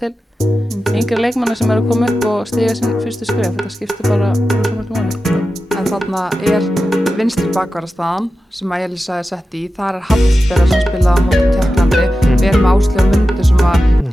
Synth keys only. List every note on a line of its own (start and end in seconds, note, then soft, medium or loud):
0.40 0.56 G#2 medium
0.40 0.56 B3 medium
0.40 0.56 D#4 medium
0.40 0.56 F#4 medium
0.40 0.56 A#4 loud
0.86 1.01 G#2 medium
0.86 1.01 B3 medium
0.86 1.01 D#4 medium
0.86 1.01 F#4 medium
0.86 1.01 A#4 medium
1.61 2.04 G#2 medium
1.61 2.04 B3 medium
1.61 2.04 D#4 medium
1.61 2.04 F#4 medium
1.61 2.04 A#4 loud
2.08 2.22 G#2 medium
2.08 2.22 B3 medium
2.08 2.22 D#4 medium
2.08 2.22 F#4 medium
2.08 2.22 A#4 medium
2.52 2.68 G#2 medium
2.52 2.68 B3 medium
2.52 2.68 D#4 medium
2.52 2.68 F#4 medium
2.52 2.68 A#4 medium
2.82 2.98 G#2 medium
2.82 2.98 B3 medium
2.82 2.98 D#4 medium
2.82 2.98 F#4 medium
2.82 2.98 A#4 loud
3.29 3.43 G#2 medium
3.29 3.43 B3 medium
3.29 3.43 D#4 medium
3.29 3.43 F#4 medium
3.29 3.43 A#4 medium
4.04 4.46 G#2 medium
4.04 4.46 B3 medium
4.04 4.46 D#4 medium
4.04 4.46 F#4 medium
4.04 4.46 A#4 loud
4.50 4.64 G#2 medium
4.50 4.64 B3 medium
4.50 4.64 D#4 medium
4.50 4.64 F#4 medium
4.50 4.65 A#4 medium
4.95 5.10 G#2 medium
4.95 5.10 B3 medium
4.95 5.11 D#4 medium
4.95 5.11 F#4 medium
4.95 5.11 A#4 medium
5.25 5.41 F#3 medium
5.25 5.41 C#4 medium
5.25 5.41 E4 medium
5.25 5.41 G#4 medium
5.25 5.41 A#4 loud
5.71 5.85 F#3 medium
5.71 5.85 C#4 medium
5.71 5.86 E4 medium
5.71 5.86 G#4 medium
5.71 5.86 A#4 medium
6.46 6.88 F#3 medium
6.46 6.88 C#4 medium
6.46 6.89 E4 medium
6.46 6.89 G#4 medium
6.46 6.89 A#4 loud
6.92 7.07 F#3 medium
6.92 7.07 C#4 medium
6.92 7.07 E4 medium
6.92 7.07 G#4 medium
6.92 7.07 A#4 medium
7.37 7.53 F#3 medium
7.37 7.53 C#4 medium
7.37 7.53 E4 medium
7.37 7.53 G#4 medium
7.37 7.53 A#4 medium
10.10 10.25 B3 loud
10.10 10.26 D#4 medium
10.10 10.26 F#4 medium
10.10 10.26 A#4 loud
10.56 10.70 B3 medium
10.56 10.70 D#4 medium
10.56 10.71 F#4 medium
10.56 10.71 A#4 medium
11.31 11.73 B3 medium
11.31 11.74 D#4 medium
11.31 11.74 F#4 medium
11.31 11.74 A#4 loud
11.77 11.92 B3 medium
11.77 11.92 D#4 medium
11.77 11.92 F#4 medium
11.77 11.92 A#4 medium
12.22 12.38 B3 medium
12.22 12.38 D#4 medium
12.22 12.38 F#4 medium
12.22 12.38 A#4 medium
12.52 12.68 B3 medium
12.52 12.68 D#4 medium
12.52 12.68 F#4 medium
12.52 12.68 A#4 loud
12.98 13.13 B3 medium
12.98 13.13 D#4 medium
12.98 13.13 F#4 medium
12.98 13.13 A#4 medium
13.73 14.00 B3 loud
13.73 14.00 D#4 medium
13.73 14.00 F#4 medium
13.73 14.00 A#4 loud